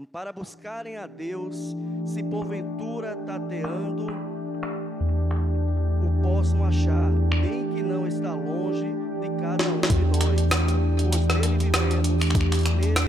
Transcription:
0.10 ambient pad E3
0.31 ambient pad D4
0.41 ambient pad G4, finger snap
0.62 ambient pad A3
2.42 finger snap
3.64 finger snap
4.08 finger snap
4.63 finger snap
5.00 analog synth bass E2
5.31 finger snap
7.32 finger snap
9.59 snare
9.83 snare
9.90 analog synth bass E2, kick, closed hi-hat
10.14 closed hi-hat
10.21 finger snap, closed hi-hat
10.38 closed hi-hat
10.51 cross-stick, closed hi-hat
10.68 closed hi-hat
10.99 closed hi-hat
11.12 closed hi-hat
11.30 cross-stick, closed hi-hat
11.43 closed hi-hat
11.60 closed hi-hat
11.74 cross-stick, closed hi-hat
11.91 closed hi-hat
12.04 closed hi-hat
12.21 finger snap, closed hi-hat
12.30 finger snap
12.35 kick, closed hi-hat
12.41 finger snap
12.52 finger snap, closed hi-hat
12.54 closed hi-hat
12.59 closed hi-hat
12.61 closed hi-hat
12.63 finger snap, closed hi-hat
12.66 closed hi-hat
12.83 closed hi-hat
12.96 cross-stick, closed hi-hat

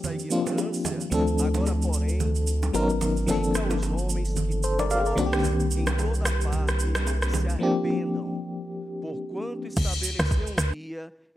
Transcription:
Already playing: fm electric piano F3 A#3 C4 D4 G4
0.04 low conga, shaker
0.19 shaker
0.30 fm electric piano F3 A#3 C4 D4 F4, shaker
0.47 low bongo, shaker
0.58 high bongo, shaker
0.73 shaker
0.85 high bongo, low bongo, low conga, shaker
1.00 shaker
1.10 analog synth bass D2, fm electric piano F3 A3 C4 D4, low conga, shaker
1.14 fm electric piano A4
1.27 shaker
1.38 shaker
1.54 low bongo, shaker
1.66 high bongo, shaker
1.82 shaker
1.93 shaker
2.09 shaker
2.20 low conga, shaker
2.35 shaker
2.47 shaker
2.63 low bongo, shaker
2.73 analog synth bass G#1, fm electric piano F#3 B3 C#4 D#4 A#4, high bongo, shaker
2.90 shaker
3.01 high bongo, low bongo, low conga, shaker
3.17 shaker
3.26 analog synth bass G1, fm electric piano F3 A#3 C4 D4, low conga, shaker
3.31 fm electric piano A4
3.44 shaker
3.55 cross-stick, shaker
3.70 low bongo, shaker
3.82 high bongo, shaker
3.98 shaker
4.09 shaker
4.25 shaker
4.36 low conga, shaker
4.51 shaker
4.63 fm electric piano A4 C5, shaker
4.79 fm electric piano A#4 D5, low bongo, shaker
4.90 fm electric piano D5 F5, high bongo, shaker
5.06 fm electric piano A#4 D5, shaker
5.15 analog synth bass C2, fm electric piano D#3 A#3 C4 D4, high bongo, low bongo, low conga, shaker
5.20 fm electric piano F#4
5.26 fm electric piano G4
5.33 cross-stick, shaker
5.44 low conga, shaker
5.60 shaker
5.71 shaker
5.87 cross-stick, low bongo, shaker
5.99 high bongo, shaker
6.14 shaker
6.25 cross-stick, shaker
6.41 shaker
6.53 low conga, shaker
6.68 cross-stick, shaker
6.79 shaker
6.95 cross-stick, low bongo, shaker
7.07 high bongo, shaker
7.22 cross-stick, shaker
7.34 high bongo, low bongo, low conga, shaker
7.49 shaker
7.59 fm electric piano F3 A#3 C4 D4
7.63 fm electric piano G4
9.77 log drum bass D2, kick, crash, shaker
9.92 shaker
10.03 shaker
10.19 log drum bass D2, cross-stick, shaker
10.31 kick, shaker
10.47 shaker
10.58 log drum bass D2, cross-stick, shaker

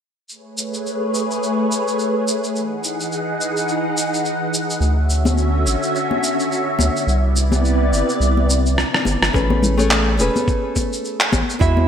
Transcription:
0.29 string machine A3 G#4 B4 C#5, cabasa
0.58 cabasa
0.74 cabasa
0.86 cabasa
1.14 cabasa
1.31 cabasa
1.43 cabasa
1.72 cabasa
1.88 cabasa
1.99 cabasa
2.28 cabasa
2.44 cabasa
2.55 string machine E3 D#4 G#4 F#5, cabasa
2.84 cabasa
3.00 cabasa
3.12 cabasa
3.41 cabasa
3.57 cabasa
3.68 cabasa
3.97 cabasa
4.14 cabasa
4.25 cabasa
4.54 cabasa
4.70 cabasa
4.80 analog synth bass D2, string machine D3 C#4 F#4 E5, cabasa
5.10 cabasa
5.25 high conga, cabasa
5.38 cabasa
5.65 analog synth bass A1, cabasa
5.83 cabasa
5.95 cabasa
6.11 high conga
6.23 cabasa
6.40 cabasa
6.52 cabasa
6.79 analog synth bass D2, high conga, cabasa
6.96 cabasa
7.07 analog synth bass C2, string machine C3 B3 E4 D5, cabasa
7.36 cabasa
7.52 high conga, cabasa
7.65 cabasa
7.92 analog synth bass G1, cabasa
8.09 cabasa
8.20 analog synth bass C2, cabasa
8.37 high conga
8.50 cabasa
8.66 cabasa
8.78 cross-stick, cabasa
8.94 cross-stick
9.05 analog synth bass G1, high conga, cabasa
9.22 analog synth bass G1, cross-stick, cabasa
9.33 analog synth bass A1, nylon-string guitar A3 C#4 G#4 B4, kick, cabasa
9.50 high conga
9.62 low conga, cabasa
9.77 nylon-string guitar A3 C#4 G#4 C#5, cabasa
9.91 clap, high conga, cabasa
10.17 analog synth bass E1, nylon-string guitar A3 C#4 G#4 B4, cabasa
10.36 high conga, cabasa
10.48 kick, cabasa
10.76 kick, high conga, cabasa
10.93 cabasa
11.05 cabasa
11.20 clap
11.32 analog synth bass A1, kick, high conga, cabasa
11.50 cabasa
11.59 analog synth bass E2, nylon-string guitar G#3 E4 F#4 E5, kick, cabasa
11.77 high conga

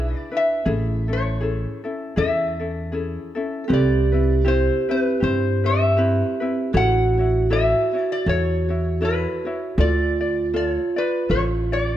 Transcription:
Already playing: upright bass B1, ukulele D4 E4 G#4 B4, resonator guitar played with a steel bar E5
0.17 resonator guitar played with a steel bar D5
0.32 ukulele D4 E4 B4
0.37 resonator guitar played with a steel bar E5
0.65 upright bass A1, ukulele C#4 E4 G#4 A4
1.08 ukulele C#4 E4 A4
1.13 resonator guitar played with a steel bar C#5
1.41 ukulele C#4 E4 G#4 A4
1.84 ukulele C#4 E4 A4
2.16 upright bass E2, ukulele C#4 E4 G#4 A4, resonator guitar played with a steel bar E5
2.60 ukulele C#4 E4 A4
2.92 ukulele C#4 E4 G#4 A4
3.35 ukulele C#4 E4 A4
3.64 ukulele C4 G4, vibraphone A4
3.69 upright bass C2, ukulele E4 B4, vibraphone G4
3.73 resonator guitar played with a steel bar D5
4.12 ukulele C4 E4 B4
4.45 ukulele C4 E4 G4, resonator guitar played with a steel bar C5
4.89 ukulele C4 E4 B4, resonator guitar played with a steel bar B4
5.20 upright bass G2, ukulele C4 E4 G4, resonator guitar played with a steel bar C5
5.64 ukulele C4 E4 B4, resonator guitar played with a steel bar E5
5.97 ukulele C4 E4 G4 B4
6.40 ukulele C4 E4 B4
6.73 upright bass A1, ukulele E4 F#4 A4 C#5, vibraphone F#4, resonator guitar played with a steel bar F#5
7.17 ukulele E4 F#4 C#5
7.50 ukulele E4 F#4 A4 C#5, resonator guitar played with a steel bar E5
7.93 ukulele E4 F#4 C#5
7.99 resonator guitar played with a steel bar D5
8.12 resonator guitar played with a steel bar D5
8.26 upright bass E2, ukulele E4 F#4 A4 C#5, resonator guitar played with a steel bar C#5
8.69 ukulele E4 F#4 C#5
9.01 ukulele E4 F#4 A4 C#5
9.05 resonator guitar played with a steel bar B4
9.45 ukulele E4 F#4 C#5
9.78 upright bass D2, vibraphone F4, ukulele F4 A4 D5, resonator guitar played with a steel bar D5
10.21 ukulele F4 D5
10.54 ukulele F4 A4, resonator guitar played with a steel bar D5
10.67 resonator guitar played with a steel bar C#5
10.96 ukulele F4 D5, resonator guitar played with a steel bar B4
11.29 upright bass A1, ukulele F4 A4, resonator guitar played with a steel bar C#5
11.72 ukulele F4 D5, resonator guitar played with a steel bar D5

